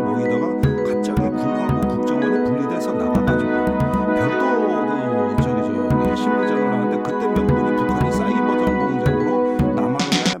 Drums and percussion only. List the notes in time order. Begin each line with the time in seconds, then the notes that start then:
0.63 low conga
1.17 high conga, low conga
1.69 low conga
1.83 high conga
3.15 high conga
3.28 low conga
3.67 high conga
3.80 low conga
3.94 high conga
5.38 low conga
5.90 low conga
6.05 high conga
7.36 high conga
7.49 low conga
7.89 high conga
8.01 low conga
8.14 high conga
8.67 high conga
9.06 low conga
9.59 high conga, low conga
9.99 snare
10.12 snare
10.26 snare